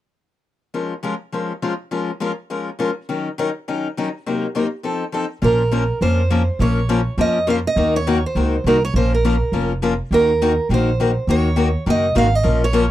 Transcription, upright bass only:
0, 0, Header, 1, 2, 480
1, 0, Start_track
1, 0, Key_signature, -5, "minor"
1, 0, Tempo, 292826
1, 1205, Time_signature, 4, 2, 24, 8
1, 21159, End_track
2, 0, Start_track
2, 0, Title_t, "Upright bass"
2, 0, Program_c, 0, 32
2, 8887, Note_on_c, 0, 34, 82
2, 9661, Note_off_c, 0, 34, 0
2, 9848, Note_on_c, 0, 41, 75
2, 10622, Note_off_c, 0, 41, 0
2, 10805, Note_on_c, 0, 34, 78
2, 11579, Note_off_c, 0, 34, 0
2, 11761, Note_on_c, 0, 41, 72
2, 12536, Note_off_c, 0, 41, 0
2, 12721, Note_on_c, 0, 39, 86
2, 13495, Note_off_c, 0, 39, 0
2, 13688, Note_on_c, 0, 37, 73
2, 14100, Note_off_c, 0, 37, 0
2, 14164, Note_on_c, 0, 36, 71
2, 14577, Note_off_c, 0, 36, 0
2, 14650, Note_on_c, 0, 34, 84
2, 15419, Note_off_c, 0, 34, 0
2, 15604, Note_on_c, 0, 29, 68
2, 16375, Note_off_c, 0, 29, 0
2, 16567, Note_on_c, 0, 39, 77
2, 17336, Note_off_c, 0, 39, 0
2, 17527, Note_on_c, 0, 34, 74
2, 18296, Note_off_c, 0, 34, 0
2, 18479, Note_on_c, 0, 39, 75
2, 19250, Note_off_c, 0, 39, 0
2, 19449, Note_on_c, 0, 30, 76
2, 19856, Note_off_c, 0, 30, 0
2, 19928, Note_on_c, 0, 32, 69
2, 20335, Note_off_c, 0, 32, 0
2, 20398, Note_on_c, 0, 34, 85
2, 21159, Note_off_c, 0, 34, 0
2, 21159, End_track
0, 0, End_of_file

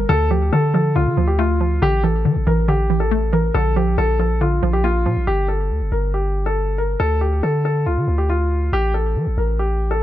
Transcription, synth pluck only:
0, 0, Header, 1, 2, 480
1, 0, Start_track
1, 0, Key_signature, -1, "minor"
1, 0, Tempo, 431655
1, 105, Time_signature, 4, 2, 24, 8
1, 11144, End_track
2, 0, Start_track
2, 0, Title_t, "Synth pluck"
2, 0, Program_c, 0, 84
2, 103, Note_on_c, 0, 50, 99
2, 342, Note_on_c, 0, 53, 80
2, 572, Note_off_c, 0, 50, 0
2, 585, Note_on_c, 0, 50, 89
2, 810, Note_off_c, 0, 53, 0
2, 823, Note_on_c, 0, 53, 88
2, 1050, Note_off_c, 0, 50, 0
2, 1063, Note_on_c, 0, 50, 88
2, 1291, Note_off_c, 0, 53, 0
2, 1305, Note_on_c, 0, 53, 77
2, 1542, Note_on_c, 0, 57, 96
2, 1771, Note_off_c, 0, 53, 0
2, 1784, Note_on_c, 0, 53, 77
2, 2011, Note_off_c, 0, 50, 0
2, 2023, Note_off_c, 0, 57, 0
2, 2024, Note_off_c, 0, 53, 0
2, 2024, Note_on_c, 0, 50, 102
2, 2264, Note_on_c, 0, 52, 84
2, 2490, Note_off_c, 0, 50, 0
2, 2503, Note_on_c, 0, 50, 88
2, 2730, Note_off_c, 0, 52, 0
2, 2744, Note_on_c, 0, 52, 85
2, 2969, Note_off_c, 0, 50, 0
2, 2983, Note_on_c, 0, 50, 94
2, 3211, Note_off_c, 0, 52, 0
2, 3224, Note_on_c, 0, 52, 81
2, 3463, Note_on_c, 0, 57, 87
2, 3690, Note_off_c, 0, 52, 0
2, 3704, Note_on_c, 0, 52, 85
2, 3930, Note_off_c, 0, 50, 0
2, 3943, Note_off_c, 0, 57, 0
2, 3944, Note_off_c, 0, 52, 0
2, 3944, Note_on_c, 0, 50, 105
2, 4184, Note_on_c, 0, 53, 85
2, 4411, Note_off_c, 0, 50, 0
2, 4424, Note_on_c, 0, 50, 83
2, 4651, Note_off_c, 0, 53, 0
2, 4664, Note_on_c, 0, 53, 85
2, 4890, Note_off_c, 0, 50, 0
2, 4903, Note_on_c, 0, 50, 92
2, 5132, Note_off_c, 0, 53, 0
2, 5145, Note_on_c, 0, 53, 86
2, 5383, Note_on_c, 0, 58, 83
2, 5611, Note_off_c, 0, 53, 0
2, 5624, Note_on_c, 0, 53, 80
2, 5863, Note_off_c, 0, 50, 0
2, 5864, Note_off_c, 0, 53, 0
2, 5864, Note_off_c, 0, 58, 0
2, 11144, End_track
0, 0, End_of_file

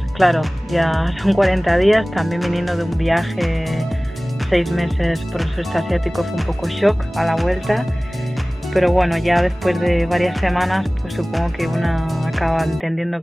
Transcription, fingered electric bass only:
0, 0, Header, 1, 3, 480
1, 0, Start_track
1, 0, Tempo, 495868
1, 908, Time_signature, 4, 2, 24, 8
1, 12391, End_track
2, 0, Start_track
2, 0, Title_t, "Fingered electric bass"
2, 0, Program_c, 0, 33
2, 190, Note_on_c, 0, 47, 84
2, 386, Note_off_c, 0, 47, 0
2, 428, Note_on_c, 0, 35, 103
2, 532, Note_off_c, 0, 35, 0
2, 670, Note_on_c, 0, 38, 97
2, 866, Note_off_c, 0, 38, 0
2, 1153, Note_on_c, 0, 33, 89
2, 1348, Note_off_c, 0, 33, 0
2, 1389, Note_on_c, 0, 38, 88
2, 1492, Note_off_c, 0, 38, 0
2, 1629, Note_on_c, 0, 43, 92
2, 1826, Note_off_c, 0, 43, 0
2, 1871, Note_on_c, 0, 31, 88
2, 2067, Note_off_c, 0, 31, 0
2, 2114, Note_on_c, 0, 43, 78
2, 2214, Note_off_c, 0, 43, 0
2, 2353, Note_on_c, 0, 31, 101
2, 2592, Note_on_c, 0, 43, 89
2, 2607, Note_off_c, 0, 31, 0
2, 2787, Note_off_c, 0, 43, 0
2, 2831, Note_on_c, 0, 33, 95
2, 3027, Note_off_c, 0, 33, 0
2, 3072, Note_on_c, 0, 45, 92
2, 3267, Note_off_c, 0, 45, 0
2, 3309, Note_on_c, 0, 33, 92
2, 3412, Note_off_c, 0, 33, 0
2, 3549, Note_on_c, 0, 47, 95
2, 3746, Note_off_c, 0, 47, 0
2, 3789, Note_on_c, 0, 35, 98
2, 3892, Note_off_c, 0, 35, 0
2, 4032, Note_on_c, 0, 47, 85
2, 4227, Note_off_c, 0, 47, 0
2, 4268, Note_on_c, 0, 35, 101
2, 4372, Note_off_c, 0, 35, 0
2, 4508, Note_on_c, 0, 38, 96
2, 4705, Note_off_c, 0, 38, 0
2, 4748, Note_on_c, 0, 38, 99
2, 4945, Note_off_c, 0, 38, 0
2, 4989, Note_on_c, 0, 33, 91
2, 5186, Note_off_c, 0, 33, 0
2, 5227, Note_on_c, 0, 38, 93
2, 5331, Note_off_c, 0, 38, 0
2, 5469, Note_on_c, 0, 43, 91
2, 5666, Note_off_c, 0, 43, 0
2, 5707, Note_on_c, 0, 31, 96
2, 5811, Note_off_c, 0, 31, 0
2, 5945, Note_on_c, 0, 43, 89
2, 6143, Note_off_c, 0, 43, 0
2, 6188, Note_on_c, 0, 31, 102
2, 6292, Note_off_c, 0, 31, 0
2, 6428, Note_on_c, 0, 43, 95
2, 6625, Note_off_c, 0, 43, 0
2, 6669, Note_on_c, 0, 33, 97
2, 6866, Note_off_c, 0, 33, 0
2, 6911, Note_on_c, 0, 45, 91
2, 7107, Note_off_c, 0, 45, 0
2, 7148, Note_on_c, 0, 33, 93
2, 7252, Note_off_c, 0, 33, 0
2, 7392, Note_on_c, 0, 47, 94
2, 7587, Note_off_c, 0, 47, 0
2, 7627, Note_on_c, 0, 35, 98
2, 7731, Note_off_c, 0, 35, 0
2, 7873, Note_on_c, 0, 47, 88
2, 8068, Note_off_c, 0, 47, 0
2, 8108, Note_on_c, 0, 35, 104
2, 8212, Note_off_c, 0, 35, 0
2, 8349, Note_on_c, 0, 38, 95
2, 8545, Note_off_c, 0, 38, 0
2, 8590, Note_on_c, 0, 38, 95
2, 8786, Note_off_c, 0, 38, 0
2, 8827, Note_on_c, 0, 33, 93
2, 9025, Note_off_c, 0, 33, 0
2, 9068, Note_on_c, 0, 38, 95
2, 9172, Note_off_c, 0, 38, 0
2, 9311, Note_on_c, 0, 43, 92
2, 9507, Note_off_c, 0, 43, 0
2, 9549, Note_on_c, 0, 31, 96
2, 9652, Note_off_c, 0, 31, 0
2, 9789, Note_on_c, 0, 43, 90
2, 9986, Note_off_c, 0, 43, 0
2, 10028, Note_on_c, 0, 31, 86
2, 10271, Note_on_c, 0, 43, 91
2, 10285, Note_off_c, 0, 31, 0
2, 10466, Note_off_c, 0, 43, 0
2, 10508, Note_on_c, 0, 33, 99
2, 10705, Note_off_c, 0, 33, 0
2, 10748, Note_on_c, 0, 45, 90
2, 10945, Note_off_c, 0, 45, 0
2, 10987, Note_on_c, 0, 33, 96
2, 11091, Note_off_c, 0, 33, 0
2, 11227, Note_on_c, 0, 47, 92
2, 11425, Note_off_c, 0, 47, 0
2, 11468, Note_on_c, 0, 35, 96
2, 11572, Note_off_c, 0, 35, 0
2, 11709, Note_on_c, 0, 47, 90
2, 11906, Note_off_c, 0, 47, 0
2, 11948, Note_on_c, 0, 35, 103
2, 12052, Note_off_c, 0, 35, 0
2, 12192, Note_on_c, 0, 38, 96
2, 12387, Note_off_c, 0, 38, 0
2, 12391, End_track
3, 0, Start_track
3, 0, Title_t, "Muted fingered electric bass strokes"
3, 2244, Note_on_c, 9, 29, 43
3, 2341, Note_off_c, 9, 29, 0
3, 12391, End_track
0, 0, End_of_file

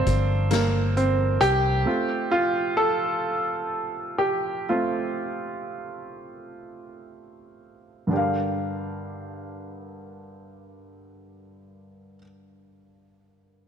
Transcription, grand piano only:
0, 0, Header, 1, 2, 480
1, 0, Start_track
1, 0, Key_signature, -2, "minor"
1, 0, Tempo, 911854
1, 980, Time_signature, 6, 3, 24, 8
1, 1952, Tempo, 983607
1, 2432, Tempo, 1048951
1, 2912, Tempo, 1129944
1, 3392, Tempo, 1237113
1, 3872, Tempo, 1295896
1, 5935, End_track
2, 0, Start_track
2, 0, Title_t, "Grand piano"
2, 0, Program_c, 0, 0
2, 0, Control_c, 0, 64, 127
2, 0, Note_on_c, 0, 57, 49
2, 0, Note_on_c, 0, 58, 41
2, 0, Note_on_c, 0, 60, 93
2, 0, Note_on_c, 0, 62, 78
2, 0, Note_on_c, 0, 65, 53
2, 267, Note_off_c, 0, 58, 0
2, 267, Note_on_c, 0, 58, 66
2, 284, Note_off_c, 0, 60, 0
2, 510, Note_on_c, 0, 60, 67
2, 512, Note_off_c, 0, 58, 0
2, 741, Note_on_c, 0, 67, 104
2, 752, Note_off_c, 0, 60, 0
2, 977, Note_off_c, 0, 57, 0
2, 977, Note_on_c, 0, 57, 42
2, 981, Note_on_c, 0, 60, 44
2, 983, Note_off_c, 0, 65, 0
2, 983, Note_on_c, 0, 65, 49
2, 986, Control_c, 0, 64, 0
2, 989, Note_off_c, 0, 62, 0
2, 1079, Control_c, 0, 64, 127
2, 1197, Note_off_c, 0, 67, 0
2, 1210, Note_off_c, 0, 65, 0
2, 1218, Note_on_c, 0, 65, 85
2, 1273, Note_off_c, 0, 65, 0
2, 1458, Note_on_c, 0, 69, 86
2, 2184, Note_on_c, 0, 67, 72
2, 2209, Note_off_c, 0, 69, 0
2, 2411, Note_off_c, 0, 57, 0
2, 2413, Note_off_c, 0, 60, 0
2, 2413, Note_off_c, 0, 67, 0
2, 2432, Note_on_c, 0, 65, 65
2, 2433, Note_on_c, 0, 57, 40
2, 2435, Note_on_c, 0, 60, 41
2, 3857, Note_off_c, 0, 57, 0
2, 3858, Note_off_c, 0, 60, 0
2, 3858, Note_on_c, 0, 43, 38
2, 3859, Note_off_c, 0, 65, 0
2, 3865, Note_on_c, 0, 50, 37
2, 3872, Note_on_c, 0, 62, 36
2, 3878, Control_c, 0, 64, 0
2, 3880, Note_on_c, 0, 67, 38
2, 3885, Note_on_c, 0, 70, 34
2, 3894, Note_on_c, 0, 77, 45
2, 3948, Control_c, 0, 64, 127
2, 5366, Note_off_c, 0, 43, 0
2, 5373, Note_off_c, 0, 50, 0
2, 5380, Note_off_c, 0, 62, 0
2, 5387, Note_off_c, 0, 67, 0
2, 5393, Note_off_c, 0, 70, 0
2, 5402, Note_off_c, 0, 77, 0
2, 5935, End_track
0, 0, End_of_file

